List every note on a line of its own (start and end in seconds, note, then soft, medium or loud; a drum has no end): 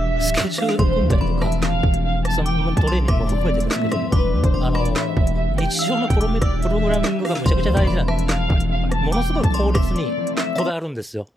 0.00 0.18 E1 loud
0.00 0.76 E3 medium
0.00 0.79 E3 medium
0.00 0.84 G3 medium
0.00 0.75 B3 medium
0.00 0.76 D4 medium
0.00 0.76 G4 medium
0.00 0.55 E5 medium
0.16 0.36 D1 loud
0.27 closed hi-hat medium
0.37 snare loud
0.37 clap medium
0.58 0.75 F5 medium
0.58 cross-stick loud
0.58 open hi-hat soft
0.69 snare medium
0.78 1.01 E1 loud
0.78 4.10 E3 medium
0.78 3.48 F3 medium
0.78 3.49 A3 medium
0.78 4.09 A3 medium
0.78 4.09 C4 medium
0.78 3.50 C4 medium
0.78 1.09 C5 loud
0.78 1.18 C6 loud
0.78 kick loud
0.78 closed hi-hat medium
1.00 1.10 E2 loud
1.10 1.20 E1 loud
1.10 1.19 D5 medium
1.10 kick loud
1.10 closed hi-hat medium
1.21 1.81 E1 loud
1.21 1.41 B5 medium
1.41 1.59 E5 medium
1.41 1.61 A5 medium
1.41 cross-stick loud
1.52 closed hi-hat medium
1.62 2.02 F5 loud
1.62 snare loud
1.62 clap medium
1.62 closed hi-hat medium
1.83 2.73 E1 loud
1.83 kick loud
1.94 closed hi-hat medium
2.04 2.22 F5 medium
2.25 2.42 A5 medium
2.25 cross-stick loud
2.25 closed hi-hat medium
2.45 2.75 G5 medium
2.45 2.85 D6 medium
2.45 closed hi-hat medium
2.77 3.07 B1 loud
2.77 2.86 A5 medium
2.77 kick loud
2.77 closed hi-hat medium
2.87 3.07 C6 medium
2.87 closed hi-hat medium
3.08 3.68 E1 loud
3.08 3.26 E5 medium
3.08 3.28 D6 medium
3.08 kick medium
3.08 cross-stick loud
3.08 closed hi-hat medium
3.29 3.68 D5 medium
3.29 closed hi-hat medium
3.49 4.17 F3 medium
3.49 6.82 A3 medium
3.49 4.19 C4 soft
3.49 6.12 E4 medium
3.60 closed hi-hat medium
3.71 4.10 E5 medium
3.71 snare loud
3.71 clap medium
3.91 4.11 C6 medium
3.91 cross-stick loud
3.91 closed hi-hat medium
4.11 4.35 E1 loud
4.11 7.46 E3 medium
4.11 7.42 E3 medium
4.11 7.51 G3 medium
4.11 7.42 B3 medium
4.11 7.42 D4 medium
4.11 7.42 G4 medium
4.11 4.42 B4 loud
4.11 4.51 D6 loud
4.11 kick loud
4.11 closed hi-hat medium
4.33 4.43 E2 loud
4.43 4.54 E1 loud
4.43 4.52 C5 medium
4.43 kick loud
4.43 closed hi-hat medium
4.54 4.94 E1 loud
4.54 4.74 C6 medium
4.75 4.92 D5 medium
4.75 4.95 B5 loud
4.75 cross-stick loud
4.85 closed hi-hat medium
4.96 5.35 E5 medium
4.96 snare loud
4.96 clap medium
4.96 closed hi-hat medium
5.17 5.49 E1 loud
5.17 kick loud
5.27 closed hi-hat medium
5.37 5.55 E5 medium
5.48 5.60 G1 loud
5.58 5.68 E1 loud
5.58 5.76 G5 medium
5.58 cross-stick loud
5.58 closed hi-hat medium
5.79 6.08 F5 loud
5.79 6.18 E6 loud
5.79 closed hi-hat medium
6.10 6.40 E1 loud
6.10 6.19 G5 medium
6.10 kick loud
6.10 closed hi-hat medium
6.21 6.40 D6 medium
6.21 closed hi-hat medium
6.41 6.85 E1 loud
6.41 6.59 D5 medium
6.41 6.61 E6 medium
6.41 kick medium
6.41 cross-stick loud
6.41 closed hi-hat medium
6.62 7.21 E5 medium
6.62 closed hi-hat medium
6.83 7.03 D1 loud
6.94 closed hi-hat medium
7.04 snare loud
7.04 clap medium
7.25 7.42 F5 medium
7.25 cross-stick loud
7.25 open hi-hat medium
7.35 snare medium
7.45 7.68 E1 loud
7.45 10.70 E3 medium
7.45 10.15 F3 medium
7.45 10.16 A3 medium
7.45 10.70 A3 medium
7.45 10.70 C4 medium
7.45 10.16 C4 medium
7.45 7.75 C5 loud
7.45 7.85 C6 loud
7.45 kick loud
7.45 closed hi-hat medium
7.66 7.76 E2 loud
7.77 7.87 E1 loud
7.77 7.86 D5 medium
7.77 kick loud
7.77 closed hi-hat medium
7.87 8.47 E1 loud
7.87 8.07 B5 medium
8.08 8.26 E5 medium
8.08 8.28 A5 medium
8.08 cross-stick loud
8.19 closed hi-hat medium
8.29 8.68 F5 loud
8.29 snare loud
8.29 clap medium
8.29 closed hi-hat medium
8.50 9.40 E1 loud
8.50 kick loud
8.60 closed hi-hat medium
8.71 8.88 F5 medium
8.92 9.09 A5 medium
8.92 cross-stick loud
8.92 closed hi-hat medium
9.12 9.42 G5 medium
9.12 9.52 D6 loud
9.12 closed hi-hat medium
9.44 9.74 B1 loud
9.44 9.52 A5 medium
9.44 kick loud
9.44 closed hi-hat medium
9.54 9.74 C6 medium
9.54 closed hi-hat medium
9.75 9.95 E1 loud
9.75 9.92 E5 medium
9.75 9.95 D6 medium
9.75 kick medium
9.75 cross-stick loud
9.75 closed hi-hat medium
9.96 10.35 D5 medium
9.96 closed hi-hat medium
10.16 10.70 F3 medium
10.16 10.70 A3 medium
10.16 10.70 C4 medium
10.16 10.70 E4 medium
10.27 closed hi-hat medium
10.37 10.70 E5 medium
10.37 snare loud
10.37 clap medium
10.58 10.70 C6 medium
10.58 cross-stick loud
10.58 closed hi-hat medium